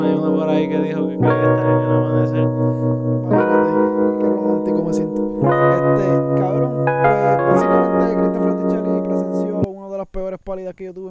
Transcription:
0.00 1.18 F#3 medium
0.00 1.19 C#4 medium
0.00 1.21 D#4 medium
0.00 1.22 G#4 medium
0.00 1.23 A#4 medium
1.20 3.28 B2 medium
1.20 3.30 B3 medium
1.25 3.31 D#4 medium
1.25 3.32 A#4 medium
1.30 3.33 C#5 medium
3.31 5.39 G#3 medium
3.31 5.40 D#4 medium
3.36 5.41 F#4 medium
3.36 5.43 A#4 medium
3.40 5.44 B4 medium
5.41 7.50 C#3 medium
5.41 7.51 C#4 medium
5.46 6.83 F4 medium
5.46 6.84 B4 medium
5.51 6.86 D#5 medium
6.87 7.03 B4 soft
6.87 7.03 G#5 medium
7.04 7.37 G#4 soft
7.04 7.37 F5 medium
7.39 7.72 F4 soft
7.39 7.72 C#5 medium
7.51 9.60 F#3 medium
7.51 9.61 C#4 medium
7.56 9.62 G#4 medium
7.56 9.63 A#4 medium
7.61 9.65 D#5 medium

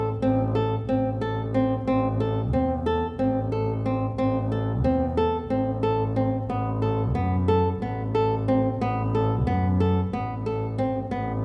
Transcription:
0.00 0.17 A1 medium
0.22 0.84 A1 medium
0.22 0.42 C4 medium
0.55 0.74 A4 medium
0.87 1.83 A1 medium
0.87 1.08 C4 medium
1.21 1.41 A4 medium
1.54 1.74 C4 medium
1.86 2.54 A1 medium
1.86 2.07 C4 medium
2.20 2.40 A4 medium
2.52 3.15 E2 medium
2.52 2.73 C4 medium
2.86 3.06 A4 medium
3.19 4.14 A1 medium
3.19 3.39 C4 medium
3.52 3.72 A4 medium
3.86 4.05 C4 medium
4.18 4.85 A1 medium
4.18 4.38 C4 medium
4.52 4.71 A4 medium
4.83 5.46 E2 medium
4.83 5.04 C4 medium
5.17 5.37 A4 medium
5.50 6.45 A1 medium
5.50 5.70 C4 medium
5.83 6.03 A4 medium
6.16 6.36 C4 medium
6.49 7.17 A1 medium
6.49 6.69 B3 medium
6.82 7.02 A4 medium
7.15 7.78 F#2 medium
7.15 7.35 B3 medium
7.48 7.68 A4 medium
7.81 8.77 A1 medium
7.81 8.01 B3 medium
8.15 8.34 A4 medium
8.48 8.68 C4 medium
8.80 9.48 A1 medium
8.80 9.01 B3 medium
9.15 9.34 A4 medium
9.46 10.09 F#2 medium
9.46 9.66 B3 medium
9.80 10.00 A4 medium
10.13 11.08 A1 medium
10.13 10.33 B3 medium
10.46 10.66 A4 medium
10.78 10.98 C4 medium
11.11 11.44 A1 medium
11.11 11.31 B3 medium

